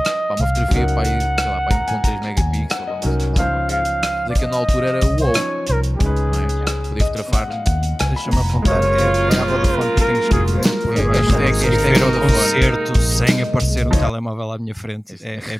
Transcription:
Already playing: F3 C#4 D#4 D#5
0.05 cross-stick, closed hi-hat
0.37 C2 F5, closed hi-hat
0.55 cross-stick, closed hi-hat
0.68 C#2 F#3 C#4, kick, closed hi-hat
0.73 D#4 A#4 F#5
0.88 closed hi-hat
1.05 closed hi-hat
1.20 closed hi-hat
1.38 cross-stick, closed hi-hat
1.71 A#5, kick, closed hi-hat
1.88 G#5, closed hi-hat
2.04 A#5, kick, closed hi-hat
2.22 cross-stick
2.37 D#2 G#5, kick, closed hi-hat
2.54 closed hi-hat
2.70 F#5, cross-stick, closed hi-hat
2.87 D#5
3.02 C2 F#3 C#4 D#4 A#4, closed hi-hat
3.20 cross-stick, closed hi-hat
3.33 C#2 E3 C#4, kick, closed hi-hat
3.38 F3 D#4 C5 F5
3.69 F5, closed hi-hat
3.85 closed hi-hat
4.03 cross-stick, closed hi-hat
4.30 D5
4.35 D#5, kick, closed hi-hat
4.53 closed hi-hat
4.69 kick, closed hi-hat
4.86 cross-stick
5.01 C2, kick, closed hi-hat
5.18 C#5, closed hi-hat
5.34 F3 C#4 D#4 C#5, cross-stick, closed hi-hat
5.67 C2 A#4, closed hi-hat
5.83 closed hi-hat
5.96 G#3 G4
6.00 C#2 C#4 D#4 G#4, kick, closed hi-hat
6.06 B4
6.16 closed hi-hat
6.33 closed hi-hat
6.49 closed hi-hat
6.67 cross-stick, closed hi-hat
6.84 closed hi-hat
7.00 D#5, kick, closed hi-hat
7.17 closed hi-hat
7.33 F#5, kick, closed hi-hat
7.50 F5, cross-stick
7.66 D#2 F#5, kick, closed hi-hat
7.83 closed hi-hat
7.99 C#2 G#5, cross-stick, closed hi-hat
8.16 B5
8.31 F1 A#5, kick, open hi-hat
8.49 cross-stick, closed hi-hat
8.62 F#1 C#3 G#3 A#3 F4 F5, kick, closed hi-hat
8.66 F#3 G#3 F#4 G#4 A#4 C#5
8.82 closed hi-hat
8.98 closed hi-hat
9.14 closed hi-hat
9.30 D#5, snare, closed hi-hat, tambourine
9.38 C#5
9.48 C5, closed hi-hat
9.56 C#5
9.64 A#4, kick, closed hi-hat
9.81 closed hi-hat
9.97 A#4, kick, closed hi-hat
10.15 closed hi-hat
10.29 F1 G#3 F4 F#4 G#4 A#4, kick, closed hi-hat
10.48 closed hi-hat
10.56 C5
10.63 A#4, snare, closed hi-hat, tambourine
10.81 closed hi-hat
10.96 G1 G#4, closed hi-hat
11.14 snare, closed hi-hat
11.27 G#1 C3 G#3 A#3 C4 D#4, kick, closed hi-hat
11.31 F#4 A#4
11.46 closed hi-hat
11.63 A#4, closed hi-hat
11.78 closed hi-hat
11.95 snare, closed hi-hat, tambourine
12.13 closed hi-hat
12.29 kick, closed hi-hat
12.46 closed hi-hat
12.62 kick, closed hi-hat
12.94 A#1, kick, closed hi-hat
13.11 closed hi-hat
13.27 D#5, snare, closed hi-hat, tambourine
13.44 closed hi-hat
13.60 C2, closed hi-hat
13.77 closed hi-hat
13.91 C#2 C3 D#3 F3 G#3 D#4 F4 C#5, kick, closed hi-hat
13.95 D#4 D#5

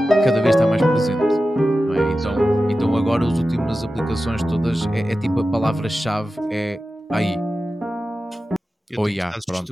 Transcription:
Already playing: A#3
0.09 G3 D#5
0.44 E3 C#5
0.80 D#3 B3 B4
1.19 D#4 G#4
1.56 D#3 C#4 G4
1.96 D#2 A#4
2.36 G#2 B3 G#4
2.78 F#2
3.17 E2
3.58 D2
3.98 D#2
4.39 E2
4.81 G#2
5.24 F#2
5.62 D#3 D#4
6.37 D#4
7.10 F3 D4
7.81 A#3
8.51 F#3 D#4

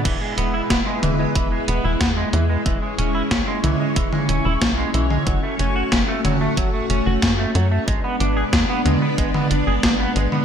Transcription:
0.05 E1 E3 G#3 B3 E4 B4, kick, closed hi-hat, crash
0.21 G#3
0.38 E1 B3, closed hi-hat
0.54 E4
0.70 E1 B3, kick, snare, closed hi-hat
0.87 G#3
1.03 E1 E3, closed hi-hat, mid tom
1.19 G#3
1.35 E1 E3, kick, closed hi-hat
1.52 G#3
1.68 E1 B3, closed hi-hat
1.84 E1 E4
2.01 E2 B3, kick, snare, closed hi-hat
2.17 G#3
2.33 E2 E3, closed hi-hat
2.50 G#3
2.66 E1 E3 C#4 E4 C#5, kick, closed hi-hat
2.82 G#3
2.98 E1 C#4, closed hi-hat
3.15 E4
3.31 C#2 C#4, kick, snare, closed hi-hat
3.47 G#3
3.64 C#2 E3, closed hi-hat, mid tom
3.80 G#3
3.96 E1 E3, kick, closed hi-hat
4.13 G#3, mid tom
4.29 E1 C#4, closed hi-hat
4.45 E1 E4
4.62 B1 C#4, kick, snare, closed hi-hat
4.78 G#3
4.94 B1 E3, closed hi-hat
5.10 G#3, mid tom
5.27 F#1 F#3 A3 F#4, kick, closed hi-hat
5.43 A3
5.59 F#1 C#4, closed hi-hat
5.76 F#4
5.92 F#1 C#4, kick, snare, closed hi-hat
6.08 A3
6.25 F#1 F#3, closed hi-hat, mid tom
6.41 A3
6.57 F#1 F#3, kick, closed hi-hat
6.74 A3
6.90 F#1 C#4, closed hi-hat
7.06 F#1 F#4
7.22 F#2 C#4, kick, snare, closed hi-hat
7.39 A3
7.55 F#2 F#3, closed hi-hat
7.71 A3
7.88 G#1 G#3 B3 D4 B4, kick, closed hi-hat
8.04 B3
8.20 G#1 D4, closed hi-hat
8.37 G#4
8.53 E2 D4, kick, snare, closed hi-hat
8.69 B3
8.86 E2 G#3, closed hi-hat, mid tom
9.02 B3
9.18 G#1 G#3, kick, closed hi-hat
9.34 B3, mid tom
9.51 G#1 D4, closed hi-hat
9.67 G#1 G#4
9.83 G#1 D4, kick, snare, closed hi-hat
10.00 B3
10.16 G#1 G#3, closed hi-hat
10.32 B3, mid tom

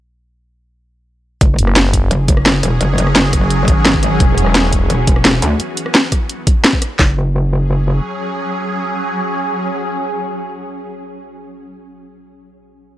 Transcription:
1.41 F#1 F#3 C#4 G#4, kick, closed hi-hat
1.59 F#1, closed hi-hat
1.67 cross-stick
1.76 snare, closed hi-hat
1.93 kick, closed hi-hat
2.11 F#1, closed hi-hat
2.28 kick, closed hi-hat
2.37 cross-stick
2.46 snare, closed hi-hat
2.54 cross-stick
2.63 E1, closed hi-hat
2.81 F#1, closed hi-hat
2.98 F#1, closed hi-hat
3.07 cross-stick
3.16 F#1, snare, closed hi-hat
3.33 kick, cross-stick, closed hi-hat
3.50 closed hi-hat
3.68 G#1, kick, closed hi-hat
3.85 snare, closed hi-hat
3.94 kick
4.03 cross-stick, closed hi-hat
4.20 E1 E3 B3 F#4, kick, closed hi-hat
4.38 E1, closed hi-hat
4.46 cross-stick
4.55 snare, closed hi-hat
4.72 kick, closed hi-hat
4.90 E1, closed hi-hat
5.07 kick, closed hi-hat
5.16 cross-stick
5.25 snare, closed hi-hat
5.34 cross-stick
5.42 D2, closed hi-hat
5.60 closed hi-hat
5.77 closed hi-hat
5.86 cross-stick
5.95 snare, closed hi-hat
6.12 kick, cross-stick, closed hi-hat
6.29 closed hi-hat
6.47 kick, closed hi-hat
6.64 snare, closed hi-hat
6.73 kick
6.82 cross-stick, closed hi-hat
6.99 F#1 F#3 C#4 G#4, kick, snare, clap

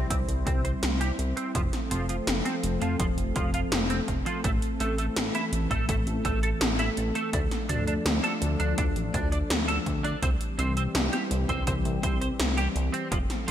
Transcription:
Already playing: G3 C4 E4 C5
0.10 C2 C4, kick, closed hi-hat
0.29 C2, closed hi-hat
0.47 C2 C4, kick, closed hi-hat
0.65 C5, closed hi-hat
0.83 C2, snare, closed hi-hat
1.01 G4, closed hi-hat
1.19 C2, closed hi-hat
1.37 C4, closed hi-hat
1.55 F1 F3 A3 A4, kick, closed hi-hat
1.73 snare, closed hi-hat
1.91 F1 F3, closed hi-hat
2.09 F3, closed hi-hat
2.27 F1, snare, closed hi-hat
2.45 C4, closed hi-hat
2.63 F1, closed hi-hat
2.82 F1 F3, closed hi-hat
3.00 F1 F3, kick, closed hi-hat
3.18 F1, closed hi-hat
3.36 F1 F3, kick, closed hi-hat
3.54 F4, closed hi-hat
3.72 F1, snare, closed hi-hat
3.90 C4, closed hi-hat
4.08 F1, kick, closed hi-hat
4.26 F3, closed hi-hat
4.44 A1 E3 A3, kick, closed hi-hat
4.62 closed hi-hat
4.80 A1 A3, closed hi-hat
4.98 A3, closed hi-hat
5.16 A1, snare, closed hi-hat
5.35 E4, closed hi-hat
5.53 A1, closed hi-hat
5.71 A1 A3, kick, closed hi-hat
5.89 A1 A3, kick, closed hi-hat
6.07 A1, closed hi-hat
6.25 A1 A3, kick, closed hi-hat
6.43 A4, closed hi-hat
6.61 A1, snare, closed hi-hat
6.79 E4, closed hi-hat
6.97 A1, closed hi-hat
7.15 A3, closed hi-hat
7.33 D2 F3 D4, kick, closed hi-hat
7.51 snare, closed hi-hat
7.69 D2 D4, closed hi-hat, mid tom
7.87 D4, closed hi-hat
8.06 D2, snare, closed hi-hat
8.24 A4, closed hi-hat
8.42 D2, closed hi-hat
8.60 D2 D4, closed hi-hat
8.78 D2 D4, kick, closed hi-hat
8.96 A1, closed hi-hat
9.14 D2 D4, kick, closed hi-hat
9.32 D5, closed hi-hat
9.50 D2, snare, closed hi-hat
9.68 A4, closed hi-hat
9.86 D2, kick, closed hi-hat
10.04 D4, closed hi-hat
10.22 C2 E3 G3 C4 G4, kick, closed hi-hat
10.41 closed hi-hat
10.59 C2 C4, closed hi-hat
10.77 C4, closed hi-hat
10.95 C2, snare, closed hi-hat
11.13 G4, closed hi-hat
11.31 C2, closed hi-hat
11.49 C2 C4, kick, closed hi-hat
11.67 C2 C4, kick, closed hi-hat
11.85 C2, closed hi-hat
12.03 C2 C4, kick, closed hi-hat
12.21 C5, closed hi-hat
12.40 C2, snare, closed hi-hat
12.57 G4, closed hi-hat
12.76 C2, closed hi-hat
12.93 C4, closed hi-hat
13.12 F1 F3 A3 C4 A4, kick, closed hi-hat
13.30 snare, closed hi-hat

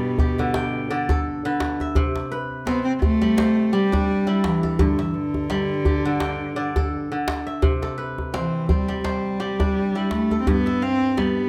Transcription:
Already playing: G2 B2 G3 A4 E5 F5
0.18 G4, djembe bass
0.38 D3, djembe tone
0.54 G5, djembe slap
0.90 D3 D5
1.09 A4, djembe slap, djembe tone, djembe bass
1.45 D3 B4, djembe slap
1.60 djembe slap
1.80 E5, djembe tone
1.95 C3, djembe bass
2.16 djembe slap
2.32 B4
2.66 B3 C4, djembe slap
2.85 C4
3.00 A3 C4, djembe bass
3.21 G3, djembe tone
3.37 C5, djembe slap
3.73 G3 G4
3.92 D4, djembe slap, djembe tone, djembe bass
4.27 G3 E4, djembe slap
4.44 E3, djembe slap
4.63 A4, djembe tone
4.79 G2 D3, djembe bass
4.99 E3 E5, djembe slap
5.15 D3
5.34 djembe slap, djembe tone
5.50 G3, djembe slap
5.85 G4, djembe bass
6.05 D3
6.20 G5, djembe slap
6.56 D3 D5
6.76 A4, djembe slap, djembe tone, djembe bass
7.12 D3
7.28 djembe slap
7.47 E5
7.62 C3, djembe bass
7.82 A4, djembe slap
7.98 B4
8.18 djembe tone
8.34 E3 C4, djembe slap
8.69 G3 C4, djembe bass
8.88 G3, djembe tone
9.04 G3 C5, djembe slap
9.40 G3 G4
9.60 D4, djembe slap, djembe tone, djembe bass
9.95 G3 E4, djembe slap
10.11 A3, djembe slap
10.31 A4, djembe tone
10.41 C4
10.47 G2 B3, djembe bass
10.66 E5, djembe slap
10.82 C4 F5
11.17 G3 B3, djembe slap

